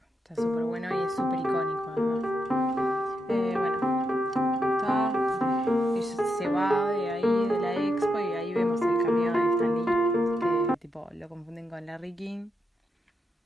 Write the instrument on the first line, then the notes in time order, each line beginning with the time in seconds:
felt piano
0.38 A#3
0.91 G4
1.18 C4
1.45 G4
1.97 A#3
2.23 G4
2.50 C4
2.77 G4
3.29 A#3
3.55 G4
3.82 C4
4.09 G4
4.36 C4
4.62 G4
4.88 C4
5.14 G4
5.41 C4
5.67 A#3
6.18 G#4
6.45 D4
6.70 G#4
7.23 A#3
7.50 G#4
7.76 D4
8.02 G#4
8.56 A#3
8.81 F4
9.08 A#3
9.34 F4
9.60 A#3
9.87 F4
10.14 A#3
10.42 F4
10.69 C4